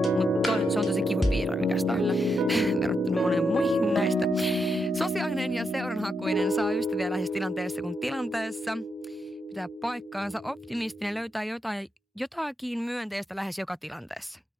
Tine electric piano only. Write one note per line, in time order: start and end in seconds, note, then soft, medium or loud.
0.00 0.40 A#2 soft
0.00 0.40 F#3 medium
0.00 0.40 C#4 medium
0.00 3.19 E4 medium
0.00 3.98 F#4 medium
0.00 3.17 C#5 medium
0.00 3.96 D#5 medium
0.04 0.35 D#4 medium
0.04 0.34 B4 medium
0.35 0.43 A4 soft
0.44 1.28 C#4 soft
0.44 1.28 A#4 medium
1.61 2.74 F#3 soft
1.61 2.75 C#4 medium
1.61 2.75 A#4 soft
1.99 2.37 B3 soft
1.99 2.40 G#4 medium
2.38 3.14 D#4 medium
2.38 3.20 B4 medium
3.17 3.55 E4 medium
3.17 3.55 C#5 medium
3.56 3.94 E4 medium
3.56 3.97 C#5 medium
3.96 6.28 F#3 soft
3.96 6.28 B3 soft
3.96 6.25 D#4 soft
3.96 5.50 F#4 medium
3.96 5.49 D#5 medium
6.26 10.10 D#4 medium
6.32 10.13 G#4 medium
6.39 10.16 B4 medium